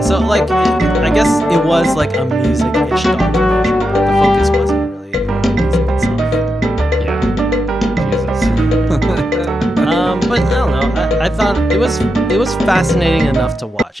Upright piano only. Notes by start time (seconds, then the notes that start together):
Already playing: D3 D4 D5
0.21 A3 A4 A5
0.50 F#3 F#4 F#5
0.80 D3 D4 D5
0.96 F#3 F#4 F#5
1.11 D3 D4 D5
1.41 A3 A4 A5
1.56 D3 D4 D5
1.70 G3 G4 G5
2.00 A3 A4 A5
2.31 D3 D4 D5
2.61 A3 A4 A5
2.91 F#3 F#4 F#5
3.19 D3 D4 D5
3.35 F#3 F#4 F#5
3.50 D3 D4 D5
3.81 A#3 A#4 A#5
3.95 D3 D4 D5
4.09 G3 G4 G5
4.40 A#3 A#4 A#5
4.69 D3 D4 D5
5.28 G3 G4 A#4
5.58 G3 G4 C5
5.88 G3 G4 C5
6.18 D#3 D#4 D#5
6.33 D#3 D#4 D#5
6.63 G3 G4 A4
6.78 D3 D4 D5
7.08 F#3 F#4 A4
7.38 D3 D4 D5
7.68 G3 G4 A#4
7.97 G3 G4 C5
8.28 G3 G4 C5
8.58 D#3 D#4 D#5
8.73 D#3 D#4 D#5
9.02 G3 G4 A4
9.17 D3 D4 D5
9.47 F#3 F#4 A4
9.77 D3 D4 D5
10.07 G3 G4 A#4
10.37 G3 G4 C5
10.67 G3 G4 C5
10.96 D#3 D#4 D#5
11.11 D#3 D#4 D#5
11.41 G3 G4 A4
11.56 D3 D4 D5
11.85 F#3 F#4 A4
12.15 D3 D4 D5
12.46 G3 G4 A#4
12.76 G3 G4 C5
13.05 G3 G4 C5
13.36 D#3 D#4 D#5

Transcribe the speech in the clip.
So like, it, I Hmm. guess it was like a music-ish documentary, but the focus wasn't really on the music itself. Yeah. Jesus. Um, but I don't know. I, I thought it was it was fascinating enough to watch.